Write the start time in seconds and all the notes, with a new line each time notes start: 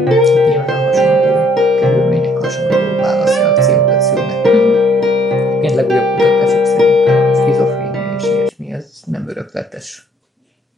Already playing: G4
0.07 C3
0.11 A#4
0.36 G4
0.52 A4
0.68 C5
0.93 G3 G4
1.23 G3
1.57 A#4
1.83 C3
2.44 C5
2.70 G3 C5
2.98 G4
3.27 D5
3.57 C3
3.88 G4
4.17 C5
4.44 G3 A#4
4.74 G4
5.02 A#4
5.31 C3
5.90 G4
6.17 G3 A#4
6.49 G4
6.79 A#4
7.06 C3 G4
7.38 G3
7.66 G3
7.94 G3
8.23 A#4